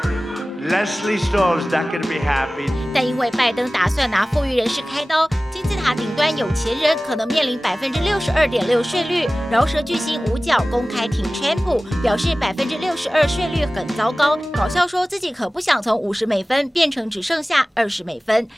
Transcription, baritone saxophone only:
0.04 0.42 D3 loud
0.70 1.33 C3 medium
1.37 1.86 G2 loud
1.89 1.94 F2 soft
2.03 2.65 F2 medium
2.68 3.31 C3 loud
3.34 3.97 G2 medium
4.00 4.50 A#2 medium
4.53 4.58 C#3 soft
4.67 5.04 C#3 medium
5.32 5.94 C3 loud
5.98 6.60 A#2 loud
6.64 7.14 C3 loud
7.17 7.22 D3 soft
7.31 7.61 D3 medium
7.63 7.94 D#3 medium
7.96 8.58 C3 loud
8.61 9.24 A#2 medium
9.28 9.78 C#3 loud
9.81 9.86 D#3 soft
9.94 10.32 D#3 medium
10.59 11.22 D3 medium
11.25 11.75 C3 medium
11.79 11.84 G2 soft
11.92 12.42 G2 loud
12.45 12.50 F2 soft
12.57 13.20 F2 loud
13.23 13.86 C3 loud
13.89 14.39 F2 medium
14.42 14.47 G2 soft
14.56 14.80 G2 medium

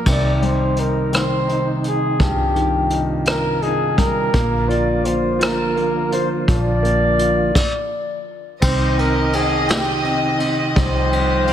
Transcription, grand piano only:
0.07 2.17 C3 soft
0.42 1.81 G3 soft
0.77 1.46 D#4 soft
1.12 2.51 D#3 soft
1.48 2.87 D#4 soft
2.20 4.30 G2 medium
2.55 3.94 D#3 soft
2.90 3.61 D#4 soft
3.63 4.32 D#4 soft
3.98 4.33 G3 soft
4.34 5.03 A#3 medium
4.69 5.38 F4 medium
5.04 5.75 A#3 soft
5.39 6.11 F4 medium
5.76 6.81 A#3 medium
6.12 7.17 F4 medium
6.49 7.53 F3 medium
6.83 7.53 A#3 medium
7.18 7.54 F4 soft
8.62 8.96 C4 medium
8.97 9.32 C4 medium
9.34 9.66 C4 soft
9.68 10.02 C4 medium
10.04 10.37 C4 medium
10.39 11.09 C4 medium
10.76 11.52 G3 medium
11.11 11.45 C4 medium
11.47 11.52 C4 soft

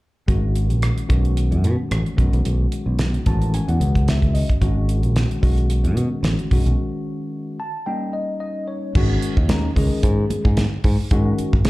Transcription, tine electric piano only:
0.28 1.07 D#3 medium
0.28 1.08 G#3 medium
0.28 1.07 C#4 medium
0.28 1.08 F#4 medium
1.08 2.15 D#3 medium
1.08 2.15 G#3 soft
1.08 2.15 C#4 soft
1.08 2.15 F#4 medium
2.16 3.23 D#3 medium
2.16 3.24 G#3 soft
2.16 3.24 C#4 soft
2.16 3.24 F#4 medium
3.26 4.59 D#3 medium
3.26 4.59 G#3 medium
3.26 4.60 C#4 medium
3.26 4.60 F#4 medium
3.26 3.52 A5 medium
3.54 3.68 G#5 medium
3.69 4.05 F#5 medium
4.08 4.33 E5 medium
4.34 4.60 D#5 medium
4.61 5.41 D#3 medium
4.61 5.41 G#3 medium
4.61 5.41 C#4 medium
4.61 5.42 F#4 medium
5.42 6.49 D#3 medium
5.42 6.49 G#3 medium
5.42 6.49 C#4 medium
5.42 6.49 F#4 medium
6.51 7.58 D#3 medium
6.51 7.58 G#3 medium
6.51 7.58 C#4 medium
6.51 7.58 F#4 medium
7.60 7.85 A5 medium
7.86 8.93 G3 medium
7.86 8.93 A#3 medium
7.86 8.93 C#4 medium
7.86 8.93 D#4 medium
7.86 8.12 G5 medium
8.13 8.39 D#5 medium
8.40 8.66 D#5 medium
8.68 8.93 C#5 medium
8.95 9.36 D#3 medium
8.95 9.37 G#3 medium
8.95 9.37 C#4 medium
8.95 9.37 F#4 medium
9.49 9.70 D#3 medium
9.49 9.70 G#3 medium
9.49 9.70 C#4 medium
9.49 9.70 D#4 medium
9.77 10.56 D#3 medium
9.77 10.56 G#3 medium
9.77 10.56 C#4 medium
9.77 10.57 G#4 medium
11.12 11.52 D#3 medium
11.12 11.53 G#3 medium
11.12 11.53 C#4 medium
11.12 11.53 F#4 medium
11.65 11.69 D#3 medium
11.65 11.69 G#3 medium
11.65 11.69 C#4 medium
11.65 11.69 G#4 medium

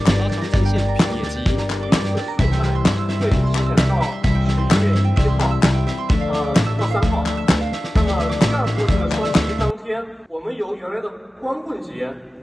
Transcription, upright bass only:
0.07 0.27 G1 loud
0.54 0.94 G1 loud
1.00 1.40 D2 loud
1.46 1.86 G1 medium
1.93 2.13 G2 loud
2.39 2.79 C2 loud
2.86 3.25 G2 loud
3.31 3.71 C2 loud
3.77 3.97 C2 loud
4.24 4.64 C2 loud
4.70 5.10 G2 loud
5.18 5.57 C2 medium
5.63 5.83 C2 loud
6.10 6.50 D2 loud
6.56 6.96 A1 loud
7.03 7.43 D2 medium
7.49 7.69 D2 loud
7.96 8.36 D2 loud
8.41 8.82 A1 loud
8.89 9.29 D2 loud
9.35 9.56 D2 loud
9.59 9.71 C2 medium

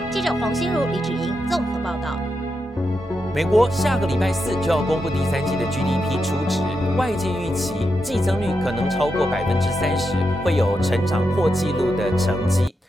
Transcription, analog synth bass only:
2.77 2.97 F#2 medium
3.10 3.31 F#3 soft
3.44 3.64 F#3 soft
3.79 3.99 F#3 soft
4.12 4.32 F#2 medium
4.46 4.66 F#2 soft
4.80 5.00 F#2 medium
5.13 5.33 F#2 soft
5.47 5.67 F#2 medium
5.80 6.00 F#3 soft
6.14 6.34 F#3 medium
6.47 6.67 F#3 soft
6.81 7.01 F#2 medium
7.15 7.34 F#2 soft
7.48 7.68 F#2 medium
7.81 8.01 F#2 soft
8.14 8.34 F#2 medium
8.47 8.67 F#3 soft
8.81 9.01 F#3 medium
9.14 9.34 F#3 soft
9.47 9.67 F#2 medium
9.81 10.00 F#2 medium
10.13 10.33 F#2 medium
10.46 10.66 F#2 medium
10.79 10.99 F#2 medium
11.13 11.33 F#3 soft
11.46 11.66 F#3 medium
11.79 11.99 F#3 soft
12.12 12.32 F#2 medium
12.45 12.65 F#2 medium

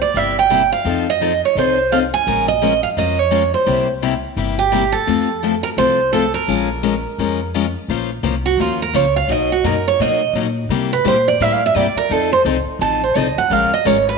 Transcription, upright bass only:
0.14 0.71 G1 medium
0.85 1.41 F2 medium
1.55 2.12 C2 medium
2.27 2.83 A#1 medium
2.97 3.53 F2 medium
3.67 4.23 C2 medium
4.37 4.93 G1 medium
5.07 5.63 F2 medium
5.77 6.33 C2 medium
6.48 7.04 A#1 medium
7.18 7.74 F2 medium
7.88 8.22 A#1 medium
8.23 8.57 C2 medium
8.57 8.92 D#2 medium
8.93 9.27 C#2 medium
9.28 9.62 B1 medium
9.64 9.98 F#2 medium
9.99 10.33 B2 medium
10.33 10.68 A#2 medium
10.69 11.03 C3 medium
11.05 11.39 A#2 medium
11.40 11.74 A2 medium
11.75 11.94 G2 medium
11.96 muted upright bass stroke soft
12.10 12.44 F2 medium
12.45 12.64 C2 medium
12.65 muted upright bass stroke soft
12.79 13.14 A1 medium
13.15 13.35 C2 medium
13.36 muted upright bass stroke soft
13.50 13.70 A#1 medium
13.71 muted upright bass stroke soft
13.85 14.17 G#1 medium

